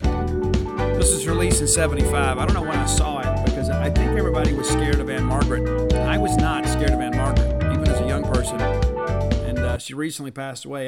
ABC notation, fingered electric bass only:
X:1
M:4/4
L:1/16
Q:"Swing 16ths" 1/4=123
K:Edor
V:1 name="Fingered electric bass" clef=bass
E,,,3 F,,,2 z G,,,2 z2 F,,,2 G,,,2 ^D,,,2 | E,,,3 F,,,2 z G,,,2 z2 F,,,2 z E,,, E,,2 | B,,,3 A,,,2 z B,,,2 z2 A,,,2 B,,,2 ^A,,,2 | B,,,3 A,,,2 z B,,,2 z2 A,,,2 B,,,2 ^D,,2 |
E,,,3 F,,,2 z G,,,2 z2 F,,,2 G,,,2 ^D,,,2 |]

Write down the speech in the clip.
This was released in 75. I don't know when I saw it because I think everybody was scared of Ann-Margret. I was not scared of Ann-Margret, even as a young person. And uh, she recently passed away.